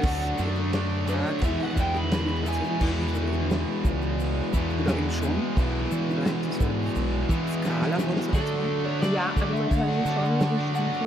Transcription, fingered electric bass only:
\new Staff \with { instrumentName = "Fingered electric bass" } { \clef bass \time 4/4 \key e \dorian \tempo 4 = 87 d,8 fis,4. e,16 r16 e,4. | e,4. cis,4 e,4. | b,,8 e4 gis,8 b,,8 e4. | \key d \lydian d4. d8 d8 d4. | }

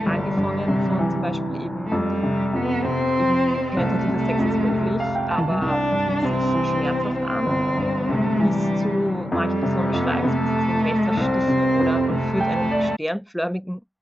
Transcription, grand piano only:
<<
  \new Staff \with { instrumentName = "Grand piano" } { \time 6/8 \key f \lydian \tempo 4. = 65 r2. | r2. | r2 f''16 g''16 a''8 | r2. |
r2. | r2. | r2 g''8 d''8 | }
  \new Staff \with { instrumentName = "Grand piano" } { \clef bass \time 6/8 \key f \lydian <g,, e>8 g,8 c8 e4. | f,8 c8 f,8 c4. | c,8 c8 f,8 c4. | c,8 g,8 c8 e4. |
g,,8 g,8 c8 e4. | f,8 c8 f,8 c4. | c,8 c8 f,8 c4. | }
>>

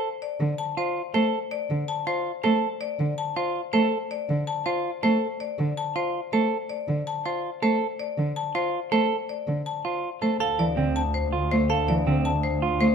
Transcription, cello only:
\new Staff \with { instrumentName = "Cello" } { \clef bass \time 7/8 \key d \minor \tempo 4 = 162 r4 d8 r4. a8 | r4 d8 r4. a8 | r4 d8 r4. a8 | r4 d8 r4. a8 |
r4 d8 r4. a8 | r4 d8 r4. a8 | r4 d8 r4. a8 | r4 d8 r4. a8 |
r8 e8 d8 r4. a8 | r8 e8 d8 r4. a8 | }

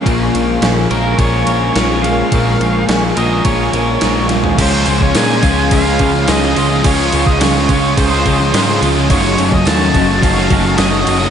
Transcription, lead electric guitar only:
\new Staff \with { instrumentName = "Lead electric guitar" } { \time 4/4 \key des \major \tempo 4 = 106 r4. bes'8 des''4 des''8 f''8~ | f''4 r8 ees''8 des''4. r8 | c''8. des''16 aes''4 f''4 ees''4 | des''8. ees''16 des''4 c''4. r8 |
des''8. ees''16 a''4 f''4 ees''4 | }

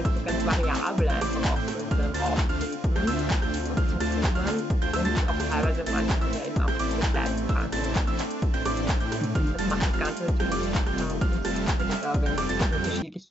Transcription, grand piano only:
\new Staff \with { instrumentName = "Grand piano" } { \time 4/4 \key a \minor \tempo 4 = 129 e'''16 r16 a'''8 r16 e'''16 r8. g'''16 d'''8. g'''16 r8 | f'''16 r16 a'''8 r16 f'''16 r8. g'''16 e'''8. g'''16 r8 | f'''16 r16 a'''8 r16 f'''16 r8. g'''16 e'''16 a'''16 r16 g'''8. | e'''16 r16 a'''8 r16 e'''16 r8. g'''16 d'''8. g'''16 r8 |
e'''16 r16 a'''8 r16 e'''16 r8. g'''16 d'''8. g'''16 r8 | f'''16 r16 a'''8 r16 f'''16 r8. g'''16 d'''8. g'''16 r8 | f'''16 r16 a'''8 r16 f'''16 r8. g'''16 d'''16 a'''16 r16 g'''8. | }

